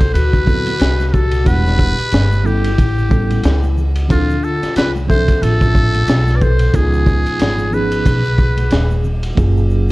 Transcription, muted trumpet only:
Already playing: C5
0.14 B4
1.08 B4
1.13 A4
1.47 B4
2.46 G4
4.11 F4
4.44 A4
4.77 B4
5.09 C5
5.43 A4
6.36 D5
6.42 C5
6.75 G#4
7.74 B4

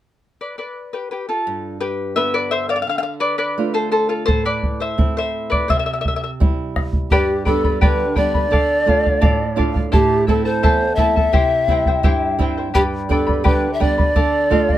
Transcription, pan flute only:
7.11 G4
7.46 A4
7.83 B4
8.18 D5
9.93 G4
10.28 A4
10.45 C5
10.95 E5
12.75 G4
13.09 A4
13.46 B4
13.73 E5
13.82 D5

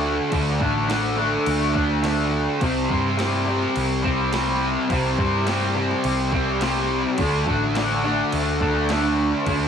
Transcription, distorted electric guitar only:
Already playing: D3 A3 D4
0.31 D3 A3 D4
0.60 A3 D4
0.89 D3 A3 D4
1.17 A3 D4
1.74 A3 D4
2.03 D3 A3 D4
2.61 C3 G3 C4
2.88 G3 C4
3.17 C3 G3 C4
3.46 G3 C4
4.03 G3 C4
4.32 C3 G3 C4
4.89 C3 G3 C4
5.18 G3 C4
5.46 C3 G3 C4
5.75 G3 C4
6.32 G3 C4
6.61 C3 G3 C4
7.18 D3 A3 D4
7.46 A3 D4
7.75 D3 A3 D4
8.04 A3 D4
8.61 A3 D4
8.89 D3 A3 D4
9.46 D3 A3 D4

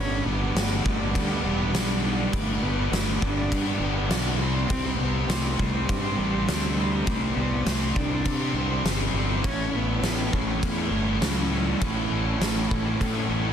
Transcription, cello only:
0.00 C#4
0.25 B3
0.56 A3
0.85 A3
1.15 G3
1.45 G3
2.34 A3
2.62 B3
2.93 A3
3.23 D4
4.69 C4
4.99 B3
5.28 A3
5.56 A3
5.83 G3
6.14 G3
7.03 A3
7.34 B3
7.64 A3
7.94 D4
9.44 C#4
9.75 B3
10.34 A3
10.63 A3
11.24 F#3
11.69 G3
11.84 A3

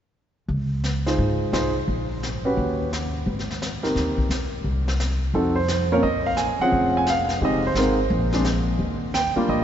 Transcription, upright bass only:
0.48 C#2
1.18 G#2
1.53 C2
1.88 A#1
2.57 D#2
3.26 G#1
3.95 D#2
4.29 B1
4.64 C2
5.34 F2
6.03 A#1
6.59 muted upright bass stroke
6.72 F1
7.41 F1
7.74 G#1
8.10 A#1
8.79 D#2
9.36 muted upright bass stroke
9.49 A#1

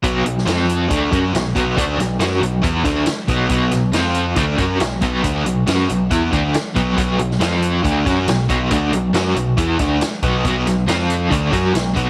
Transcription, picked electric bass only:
0.04 B1
0.24 B1
0.46 F2
0.90 D2
1.12 F#2
1.34 B1
1.56 B1
1.78 D2
1.98 B1
2.19 F#2
2.41 B1
2.64 E2
2.85 D2
3.28 B1
3.50 B1
3.71 B1
3.92 F2
4.37 D2
4.58 F#2
4.80 B1
5.02 B1
5.23 D2
5.45 B1
5.67 F#2
5.89 B1
6.11 E2
6.32 D2
6.76 B1
6.97 B1
7.20 B1
7.40 F2
7.84 D2
8.06 F#2
8.27 B1
8.49 B1
8.71 D2
8.91 B1
9.13 F#2
9.35 B1
9.58 E2
9.80 D2
10.23 B1
10.45 B1
10.66 B1
10.87 F2
11.31 D2
11.52 F#2
11.74 B1
11.96 B1

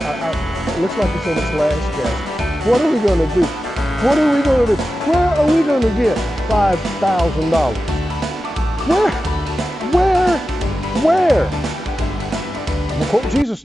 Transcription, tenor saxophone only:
Already playing: A3
0.22 F#3
0.69 E3
0.90 F#3
1.03 B3
1.24 A3
1.58 G3
2.05 F#3
2.27 G3
2.39 A3
2.60 F#3
2.95 E3
3.07 D3
3.64 B2
3.76 C#3

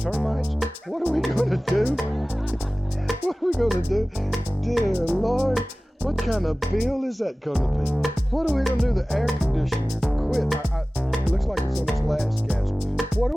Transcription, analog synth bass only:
0.13 D2
1.06 C2
1.68 C2
1.99 D2
2.30 A1
2.61 G1
3.54 F1
4.15 G1
4.46 G1
4.77 F1
5.08 G1
6.01 F1
6.63 F1
7.55 D2
8.48 C2
9.10 D2
9.41 C2
9.72 A1
10.03 D2
10.96 C2
11.58 C2
11.88 D2
12.19 A1
12.50 G1

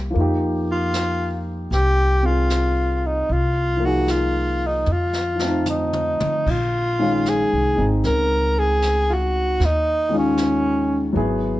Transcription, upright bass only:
Already playing: C2
0.15 F2
1.71 C2
3.29 C2
4.87 F2
6.21 muted upright bass stroke
6.47 A#1
7.53 C2
7.78 G#1
8.04 C#2
9.60 D#2
11.16 G#1

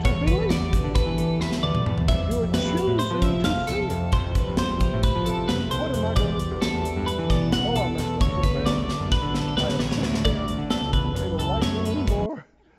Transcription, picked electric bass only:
0.05 E2
0.40 E2
0.61 E2
0.84 D3
1.06 E3
1.40 E2
1.63 E2
1.86 E2
2.09 F2
2.43 F2
2.65 F2
2.87 A2
3.10 F3
3.45 F2
3.68 C2
3.91 F2
4.12 F2
4.47 F2
4.70 F2
4.93 A2
5.15 F3
5.49 F2
5.72 C2
5.95 F2
6.17 E2
6.51 E2
6.74 E2
6.96 G2
7.18 E3
7.52 E2
7.75 B1
7.98 E2
8.20 D2
8.56 D2
8.77 D2
9.00 F#2
9.22 D3
9.56 D2
9.79 A1
10.01 D2
10.25 D2
10.58 D3
10.81 C#2
11.15 F#2
11.38 C#2
11.61 F#2
11.96 F#2
12.19 E2

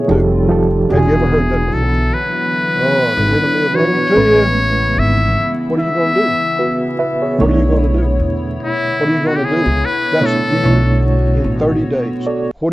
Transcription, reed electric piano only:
Already playing: G#4 A4 B4 C#5 D5 E5
0.08 F3 D#4 G4 A4
0.49 F3 D#4 G4 A4
0.88 E3 D4 F#4 G4
0.97 G#5
3.73 E3 D4 F#4 B4
4.15 G#3 A3 C#4 B4
6.59 F#4 B4
6.99 B4 E5
7.22 G#4 C#5
7.38 B2 A3 C#4 E4 C#5
10.21 B2 A3 D4 E4 C#5
10.63 B2 A3 D4 E4 C#5
12.26 A4 D5

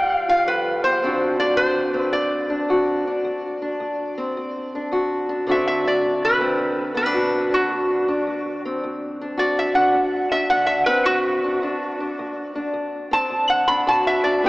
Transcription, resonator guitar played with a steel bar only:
Already playing: G5
0.15 F5
0.29 F5
0.48 B4
0.84 C5
1.40 D5
1.57 C5
1.99 B4
2.13 D5
5.51 E5
5.67 E5
5.87 D5
6.25 B4
6.97 B4
7.54 F#4
9.39 D5
9.59 E5
9.75 F#5
10.32 E5
10.50 F#5
10.66 E5
10.86 B4
11.06 F#4
13.13 A5
13.50 F#5
13.68 B5
13.88 A5
14.07 E5
14.24 D5

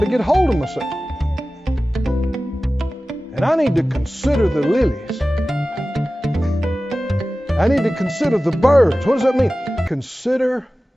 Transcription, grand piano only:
Already playing: A5
0.34 G5
0.63 F5
0.81 A5
4.35 B4
4.63 C5
5.21 D5
5.49 F5
5.72 G5
5.78 F5
6.64 B4
6.92 C5
7.49 D5
7.78 E5
8.06 E5
8.92 C5
9.21 G5
9.50 F5
9.78 E5

